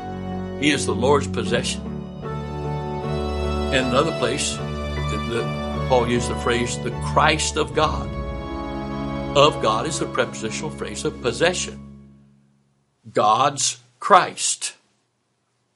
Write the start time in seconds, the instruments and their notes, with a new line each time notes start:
Already playing: double bass section F#1, cello section F#2, harp F#2 F#3, trombone section C#3 F#3, french horn section A#3 F#4, violin section F#4 F#5 F#6 A#6
0.31 harp F#3, viola section A#3 F#4
0.70 double bass section F#1, harp F#2, cello section F#2, viola section A#3 F#4
1.09 harp F#3, viola section A#3 F#4
1.45 double bass section D2, cello section D2, harp D3, trombone section D3 F#3, viola section A3 F#4, french horn section A3 F#4, violin section D#6 F#6
1.85 harp D3, viola section A3 F#4
2.23 double bass section D2, cello section D2, harp D3, viola section A3 F#4, violin section A4 A5, grand piano E6
2.63 harp D3, viola section A3 F#4
3.03 double bass section D2, cello section D2, harp D3, viola section A3 F#4, violin section E5 E6 A6
3.42 viola section A3 F#4, harp D4
3.81 cello section D2, double bass section D2, harp D3, viola section A3 F#4
4.19 viola section A3 F#4, harp D4
4.57 double bass section D2, cello section D2, trombone section D3 F#3, harp D3, french horn section A3 F#4, viola section A3 F#4, violin section D5 D6
4.96 harp D3, viola section A3 F#4, grand piano B5 B6
5.23 violin section E6
5.35 double bass section D2, cello section D2, harp D3, viola section A3 F#4
5.74 harp D3, viola section A3 F#4, violin section C#5 C#6
6.13 double bass section D2, cello section D2, harp D3, viola section A3 F#4, violin section B4 B5
6.53 viola section A3 F#4, harp D4
6.92 double bass section D2, cello section D2, harp D3, viola section A3 F#4, violin section A4 A5
7.32 viola section A3 F#4, harp D4
7.72 cello section C#2, double bass section C#2, trombone section C#3 G#3, viola section C#4 E4, french horn section C#4 E4, violin section C#5 C#6, impact
8.52 violin section G6
9.95 violin section F#6